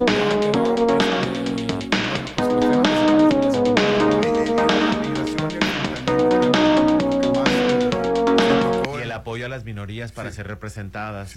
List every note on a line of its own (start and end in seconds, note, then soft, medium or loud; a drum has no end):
0.00 0.20 F#3 medium
0.00 0.20 B3 medium
0.00 0.20 D#4 medium
0.07 0.18 B1 loud
0.07 0.56 G#3 medium
0.07 snare loud
0.07 closed hi-hat medium
0.19 closed hi-hat soft
0.31 0.41 B1 loud
0.31 closed hi-hat medium
0.42 closed hi-hat medium
0.54 0.64 F#1 loud
0.54 0.84 F#3 medium
0.54 0.84 A#3 medium
0.54 0.76 A#3 medium
0.54 0.84 C#4 medium
0.54 kick loud
0.54 closed hi-hat medium
0.65 0.76 F#1 medium
0.65 closed hi-hat soft
0.77 1.20 A#3 medium
0.77 closed hi-hat medium
0.89 0.99 F#1 loud
0.89 1.09 F#3 medium
0.89 1.09 A#3 medium
0.89 1.09 C#4 medium
0.89 closed hi-hat medium
1.00 1.10 F#1 medium
1.00 snare loud
1.00 closed hi-hat medium
1.12 1.93 F#3 medium
1.12 1.93 A#3 medium
1.12 1.93 C#4 medium
1.12 closed hi-hat soft
1.23 1.33 F#1 medium
1.23 kick medium
1.23 closed hi-hat medium
1.35 closed hi-hat medium
1.46 1.57 F#1 medium
1.46 closed hi-hat medium
1.58 closed hi-hat medium
1.69 1.80 F#2 loud
1.69 kick medium
1.69 closed hi-hat medium
1.81 closed hi-hat medium
1.92 2.03 F#1 loud
1.92 snare loud
1.92 closed hi-hat medium
2.04 closed hi-hat soft
2.15 2.26 F#1 medium
2.15 kick medium
2.15 closed hi-hat medium
2.27 closed hi-hat medium
2.38 2.49 G#1 loud
2.38 2.59 G#3 medium
2.38 2.86 B3 loud
2.38 2.59 B3 medium
2.38 2.59 D#4 medium
2.38 kick loud
2.38 closed hi-hat medium
2.50 2.60 G#1 medium
2.50 closed hi-hat soft
2.62 3.02 G#3 medium
2.62 3.02 B3 medium
2.62 3.02 D#4 medium
2.62 closed hi-hat medium
2.73 2.83 G#1 loud
2.73 closed hi-hat medium
2.84 2.95 G#1 loud
2.84 3.32 D#4 loud
2.84 snare loud
2.84 closed hi-hat medium
2.96 closed hi-hat soft
3.08 3.18 G#1 loud
3.08 3.89 G#3 medium
3.08 3.89 B3 medium
3.08 3.89 D#4 medium
3.08 closed hi-hat medium
3.19 closed hi-hat medium
3.31 3.41 G#1 loud
3.31 3.55 C#4 loud
3.31 kick loud
3.31 closed hi-hat medium
3.42 closed hi-hat medium
3.54 3.64 G#2 medium
3.54 3.78 B3 medium
3.54 closed hi-hat medium
3.65 closed hi-hat medium
3.77 3.87 G#1 loud
3.77 4.25 G#3 medium
3.77 snare loud
3.77 closed hi-hat medium
3.89 closed hi-hat soft
4.00 4.31 D#2 loud
4.00 4.51 G#3 medium
4.00 4.51 A#3 medium
4.00 4.51 D#4 medium
4.00 closed hi-hat medium
4.11 closed hi-hat medium
4.23 4.46 A#3 medium
4.23 kick loud
4.23 closed hi-hat medium
4.35 4.45 D#2 medium
4.35 closed hi-hat soft
4.46 4.89 A#3 medium
4.46 closed hi-hat medium
4.58 4.68 D#2 medium
4.58 4.78 G#3 medium
4.58 4.78 A#3 medium
4.58 4.78 D#4 medium
4.58 closed hi-hat medium
4.69 4.79 D#2 loud
4.69 snare loud
4.69 closed hi-hat medium
4.81 5.62 G#3 medium
4.81 5.62 A#3 medium
4.81 5.62 D#4 medium
4.81 closed hi-hat soft
4.92 5.03 D#2 loud
4.92 kick medium
4.92 closed hi-hat medium
5.04 closed hi-hat medium
5.15 5.26 D#2 loud
5.15 closed hi-hat medium
5.27 closed hi-hat soft
5.38 5.49 D#3 loud
5.38 kick medium
5.38 closed hi-hat medium
5.50 closed hi-hat medium
5.61 5.72 D#2 loud
5.61 snare loud
5.61 closed hi-hat medium
5.73 closed hi-hat soft
5.84 5.95 D#2 medium
5.84 kick medium
5.84 closed hi-hat medium
5.96 closed hi-hat medium
6.08 6.18 B1 loud
6.08 6.28 F#3 medium
6.08 6.50 B3 medium
6.08 6.28 B3 medium
6.08 6.28 D#4 medium
6.08 kick loud
6.08 closed hi-hat medium
6.19 6.29 B1 loud
6.19 closed hi-hat soft
6.31 6.71 F#3 medium
6.31 6.71 B3 medium
6.31 6.71 D#4 medium
6.31 closed hi-hat medium
6.42 6.53 B1 loud
6.42 closed hi-hat medium
6.54 6.64 B1 loud
6.54 7.01 D#4 loud
6.54 snare loud
6.54 closed hi-hat medium
6.66 closed hi-hat soft
6.77 6.87 B1 medium
6.77 7.58 F#3 medium
6.77 7.58 B3 medium
6.77 7.58 C#4 medium
6.77 closed hi-hat medium
6.88 closed hi-hat medium
7.00 7.10 B1 loud
7.00 7.48 C#4 loud
7.00 kick medium
7.00 closed hi-hat medium
7.12 closed hi-hat soft
7.23 7.33 B2 loud
7.23 closed hi-hat medium
7.34 closed hi-hat medium
7.46 7.57 B1 loud
7.46 7.92 B3 medium
7.46 snare loud
7.46 closed hi-hat medium
7.58 closed hi-hat soft
7.69 7.80 B1 loud
7.69 closed hi-hat medium
7.81 closed hi-hat medium
7.92 8.03 F#1 loud
7.92 8.23 F#3 medium
7.92 8.86 A#3 medium
7.92 8.23 A#3 medium
7.92 8.23 C#4 medium
7.92 kick loud
7.92 closed hi-hat medium
8.04 8.14 F#1 loud
8.04 closed hi-hat soft
8.15 closed hi-hat medium
8.27 8.37 F#1 loud
8.27 8.47 F#3 medium
8.27 8.47 A#3 medium
8.27 8.47 C#4 medium
8.27 closed hi-hat medium
8.38 8.49 F#1 loud
8.38 snare loud
8.38 closed hi-hat medium
8.50 8.85 F#3 medium
8.50 8.85 A#3 medium
8.50 8.85 C#4 medium
8.50 closed hi-hat soft
8.61 8.72 F#1 loud
8.61 kick medium
8.61 closed hi-hat medium
8.73 closed hi-hat medium